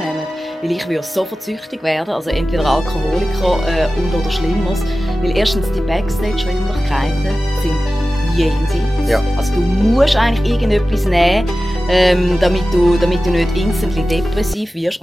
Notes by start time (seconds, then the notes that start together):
Already playing: C#3 B3 D#4 F#4 B4
2.30 E1 E3 G3 E4 E5
2.58 G4 A5
2.72 E4
2.85 F#4 B4
3.13 E4 G4 G5
3.28 E5
3.41 B4 F#5
3.55 E4
3.69 F#5 A5
3.83 E4
3.96 G4 G5
4.11 E4
4.25 F#4 B4
4.39 E4 F#5
4.52 E4 E5
4.81 G4
4.95 E4
5.08 F#4 B4
5.36 E4 G4
5.51 E5
5.63 B4
5.78 E4
5.92 F#5
6.06 E4
6.19 G4 F#5
6.33 E4
6.47 F#4 B4
6.61 E4
6.75 G1 D3 B3 D4 G4 G5
7.03 B4
7.17 D4
7.30 G4 D5 B5
7.57 D4 B4
7.73 G5
7.86 D5 A5
8.00 D4
8.15 B5
8.28 D4
8.42 B4
8.56 D4
8.70 G4 D5 G5
8.84 D4
8.97 D4
9.27 B4
9.40 D4
9.53 G4 D5
9.80 D4 B4
9.95 G5
10.09 D5
10.23 D4
10.37 D4
10.51 D5
10.64 B4
10.78 D5
10.92 D4 G4
11.06 D5
11.19 E1 E3 G3 E4 F#5
11.48 G4 B5
11.61 E4
11.75 F#4 B4
12.02 E4 G4 A5
12.30 B4 E5 G5
12.45 E4
12.57 F#5 B5
12.72 E4
12.85 G4 A5
13.00 E4
13.14 F#4 B4
13.28 E4 G5
13.41 E4 F#5
13.70 G4
13.84 E4
13.97 F#4 B4
14.25 E4 G4